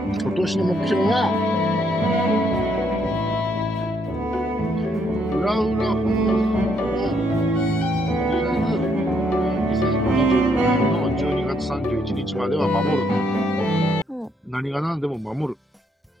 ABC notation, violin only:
X:1
M:2/4
L:1/8
Q:1/4=121
K:Ador
V:1 name="Violin"
z2 E2- | E4- | [K:D] E4 | E3 z |
z f z c | z d z d | z d z d | z e f g |
z f z c | z d z d | z d z c | z d z d |
[K:G] z2 B2 | G2 A2 |]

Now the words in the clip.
今年の目標は、うーん、裏裏放送を、とりあえず、う えー2024年の12月31日までは守ると。お何が何でも守る。